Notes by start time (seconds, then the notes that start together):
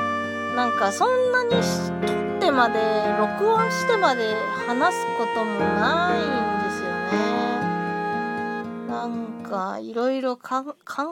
Already playing: G2 D3 A#3 D4 G4 C5 D5 D6
0.00 A#3
0.24 G4
0.49 A#3
0.74 D4
1.00 A#3
1.25 D4
1.50 F2 C3 F3 G#3 F4 G#4 C5
1.77 F4
2.02 G#3 C4 F4 G#4
2.28 G#4
2.53 C4 G#4 G#5
2.79 F4
3.04 G#3 C4 F4 D#5
3.30 F4
3.55 F3 G#4 C5 C6
3.80 F4
4.06 C4
4.31 G#4
4.57 C4 A#4 A#5
4.82 F4
5.08 C4
5.33 F4
5.58 F2 F3 G#3 D#4 G#4 A#4 G#5
5.85 D#4
6.09 G#3 A#3 D#4 A#4
6.34 G#4
6.60 A#3
6.85 D#4
7.11 G#3 A#3 D#4 G#4
7.36 D#4
7.61 F3 G#4
7.87 D#4
8.12 A#3
8.37 G#4
8.64 A#3
8.89 D#4
9.14 A#3
9.39 D#4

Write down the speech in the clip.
なんかそんなに撮ってまで、録音してまで話すこともないんですよね。なんかいろいろ考